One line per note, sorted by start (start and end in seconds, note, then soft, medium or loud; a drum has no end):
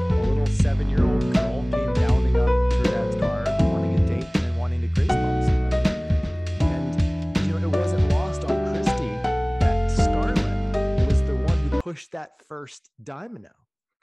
0.00 0.25 F2 loud
0.00 0.11 B4 medium
0.10 0.45 A4 medium
0.10 kick medium
0.22 0.59 G#1 medium
0.22 snare soft
0.46 ride medium
0.59 1.18 G1 loud
0.59 kick loud
0.59 ride medium
0.98 3.57 B2 medium
0.98 2.82 F#3 medium
0.98 2.83 A3 soft
0.98 kick medium
1.21 muted upright bass stroke soft
1.21 ride medium
1.34 2.07 A1 loud
1.34 1.44 E5 loud
1.34 snare loud
1.34 hi-hat pedal medium
1.34 ride medium
1.73 1.88 D5 medium
1.88 1.97 B4 medium
1.95 2.35 A4 medium
1.95 kick loud
1.95 snare soft
1.95 ride medium
2.09 2.81 B1 loud
2.09 kick loud
2.09 ride medium
2.35 2.48 A#4 medium
2.47 2.83 B4 loud
2.71 snare soft
2.71 ride medium
2.84 3.21 A1 loud
2.84 3.18 F#3 soft
2.84 3.18 A3 soft
2.84 3.19 B4 medium
2.84 3.24 C5 medium
2.84 snare loud
2.84 hi-hat pedal soft
2.84 ride medium
3.22 3.58 G1 medium
3.22 3.47 D5 medium
3.22 snare soft
3.46 4.55 E5 loud
3.46 ride medium
3.58 4.18 F#2 loud
3.58 4.13 E3 medium
3.58 4.13 A3 medium
3.58 4.14 C4 medium
3.58 kick loud
3.58 ride medium
3.97 kick medium
4.21 muted upright bass stroke soft
4.21 ride medium
4.34 5.07 E2 loud
4.34 snare loud
4.34 hi-hat pedal medium
4.34 ride medium
4.95 kick medium
4.95 ride medium
5.09 5.82 B1 loud
5.09 6.56 A3 medium
5.09 6.56 D#4 medium
5.09 6.55 F#4 medium
5.09 5.67 F#5 loud
5.09 ride medium
5.47 kick medium
5.47 snare soft
5.71 5.77 D#5 medium
5.71 snare soft
5.71 ride medium
5.84 6.21 D#2 medium
5.84 6.56 D#5 medium
5.84 snare loud
5.84 hi-hat pedal medium
5.84 ride medium
6.10 kick medium
6.23 6.59 F2 medium
6.23 snare soft
6.47 ride medium
6.60 7.32 E2 medium
6.60 9.56 E3 medium
6.60 8.47 D4 soft
6.60 9.57 E4 medium
6.60 kick medium
6.60 ride medium
6.98 kick medium
6.98 ride medium
7.22 ride soft
7.35 8.10 F#2 medium
7.35 snare loud
7.35 hi-hat pedal medium
7.35 ride medium
7.73 8.44 F#4 medium
7.73 8.44 D5 medium
7.73 ride medium
7.98 kick medium
7.98 snare soft
8.10 8.81 D2 medium
8.10 kick medium
8.10 ride medium
8.48 8.82 G3 soft
8.48 8.82 D4 soft
8.48 8.82 F#4 medium
8.48 8.84 G4 medium
8.48 8.87 E5 medium
8.48 snare soft
8.48 ride medium
8.73 snare soft
8.86 9.57 B1 medium
8.86 9.21 B4 medium
8.86 9.24 G5 loud
8.86 snare loud
8.86 hi-hat pedal soft
8.86 ride medium
9.24 9.58 A4 medium
9.24 9.62 F#5 loud
9.24 snare soft
9.24 ride medium
9.61 10.32 F1 loud
9.61 9.96 A4 medium
9.61 9.97 F5 loud
9.61 kick medium
9.61 ride medium
9.97 11.81 G3 soft
9.97 11.81 A3 medium
9.97 11.81 D#4 medium
9.97 10.69 A4 medium
9.97 10.69 F5 loud
9.97 kick medium
9.97 ride medium
10.23 ride soft
10.35 11.07 G1 medium
10.35 snare loud
10.35 hi-hat pedal medium
10.35 ride medium
10.74 11.68 G4 medium
10.74 11.75 D#5 medium
10.74 ride medium
10.98 kick medium
10.98 snare soft
11.10 11.81 C2 medium
11.10 kick medium
11.10 ride medium
11.48 kick medium
11.48 snare soft
11.48 ride medium
11.72 11.81 D4 medium
11.72 11.81 B4 medium
11.72 snare soft